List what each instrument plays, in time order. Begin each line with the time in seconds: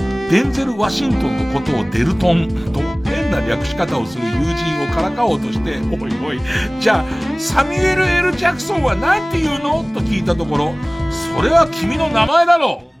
Already playing: slap bass C2, tine electric piano G3 B3 C4 E4 B4, cello G4
0.27 muted slap bass stroke, closed hi-hat
0.44 slap bass B1, kick, closed hi-hat
0.55 slap bass B1, snare, clap, closed hi-hat, tambourine
0.81 slap bass A1, tine electric piano G3 A3 C4 E4 A4, open hi-hat, tambourine
1.00 closed hi-hat
1.10 cello C4, kick, closed hi-hat, tambourine
1.38 kick, closed hi-hat, tambourine
1.55 closed hi-hat
1.66 slap bass G1, cello B3, snare, clap, closed hi-hat, tambourine
1.94 cello A3, kick, open hi-hat, tambourine
2.11 slap bass A1, kick, closed hi-hat
2.20 slap bass F1, tine electric piano F3 A3 C4 E4 A4, kick, closed hi-hat
2.39 kick
2.49 muted slap bass stroke, kick, closed hi-hat
2.66 slap bass E1, kick, closed hi-hat
2.77 slap bass E1, cello E4, kick, closed hi-hat
2.94 kick
3.05 slap bass C#2, cello D4, kick, open hi-hat
3.22 kick, closed hi-hat
3.32 slap bass D2, tine electric piano D3 A3 C4 F4, kick, closed hi-hat
3.61 kick, closed hi-hat
3.77 closed hi-hat
3.88 slap bass F2, cello C4, snare, clap, closed hi-hat
4.16 cello F4, open hi-hat
4.33 slap bass F2, kick, closed hi-hat
4.44 cello F4, kick, closed hi-hat
4.72 muted slap bass stroke, closed hi-hat
4.89 slap bass D2, kick, closed hi-hat
4.99 slap bass D2, cello D4, snare, clap, closed hi-hat
5.27 slap bass C#2, cello A3, open hi-hat
5.44 closed hi-hat
5.54 slap bass D2, tine electric piano D3 A3 C4 F4, kick, closed hi-hat
5.83 kick, closed hi-hat
6.00 closed hi-hat
6.10 slap bass F2, cello B3, snare, clap, closed hi-hat
6.38 cello C4, kick, open hi-hat
6.55 slap bass F2, kick, closed hi-hat
6.66 closed hi-hat
6.94 muted slap bass stroke, kick, closed hi-hat
7.11 slap bass D2, closed hi-hat
7.22 slap bass D2, cello E4, snare, clap, closed hi-hat
7.50 slap bass D#2, cello D4, kick, open hi-hat
7.67 closed hi-hat
7.76 slap bass E1, tine electric piano D3 G3 B3 E4, kick, closed hi-hat
8.05 kick, closed hi-hat
8.22 closed hi-hat
8.33 slap bass G1, cello B3, snare, clap, closed hi-hat
8.60 cello E4, open hi-hat
8.77 slap bass G1, kick, closed hi-hat
8.88 cello E4, kick, closed hi-hat
9.16 muted slap bass stroke, closed hi-hat
9.33 slap bass E1, kick, closed hi-hat
9.44 slap bass E1, cello D4, snare, clap, closed hi-hat
9.68 slap bass D#1, cello B3
9.72 cello A3, open hi-hat
9.89 closed hi-hat
9.98 slap bass E1, tine electric piano D3 G3 B3 E4, kick, closed hi-hat
10.27 kick, closed hi-hat
10.44 closed hi-hat
10.55 slap bass G1, cello B3, snare, clap, closed hi-hat
10.83 cello E4, kick, open hi-hat
11.00 slap bass G1, kick, closed hi-hat
11.11 slap bass E2, closed hi-hat
11.38 slap bass E2, kick, closed hi-hat
11.55 slap bass E1, closed hi-hat
11.66 cello E4, closed hi-hat, high tom
11.83 slap bass B1, mid tom
11.94 slap bass C2, cello D4, mid tom, open hi-hat
12.11 slap bass C#2, closed hi-hat, floor tom
12.20 slap bass D2, tine electric piano D3 A3 C4 E4, kick, closed hi-hat